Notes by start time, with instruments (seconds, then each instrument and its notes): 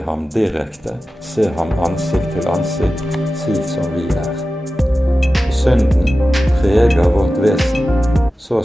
0.31 ambient pad D#3 C4 G4 D5, shaker
0.46 shaker
0.73 shaker
0.87 shaker
1.02 shaker
1.29 shaker
1.43 shaker
1.57 shaker
1.71 frame drum
1.85 shaker
1.98 shaker
2.13 frame drum, shaker
2.42 shaker
2.54 shaker
2.70 shaker
2.83 frame drum
2.98 shaker
3.11 shaker
3.26 shaker
3.54 shaker
3.67 shaker
3.83 shaker
4.10 frame drum, shaker
4.23 shaker
4.38 shaker
4.67 shaker
4.78 analog synth bass C2, ambient pad D#3 C4 D4 G4, kora C4, kick, shaker
4.95 shaker
5.07 kora F4
5.23 claves, shaker
5.35 kora A#3, kick, clap, shaker
5.51 shaker
5.63 kora C4
5.79 shaker
5.91 kora D4, kick, shaker
6.07 claves, shaker
6.19 kora C4
6.35 clap, shaker
6.47 kora F4, kick, shaker
6.63 shaker
6.75 analog synth bass C2, kora A#3
6.90 claves, shaker
7.03 kora C4, kick, shaker
7.18 shaker
7.32 kora D4
7.46 shaker
7.59 kora C4, kick, clap, shaker
7.75 claves, shaker
7.88 analog synth bass A#1, kora F4
8.03 shaker
8.15 kora A#3, kick, shaker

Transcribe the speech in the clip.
ham direkte, se ham ansikt til ansikt, si som vi er. For synden preger vårt vesen så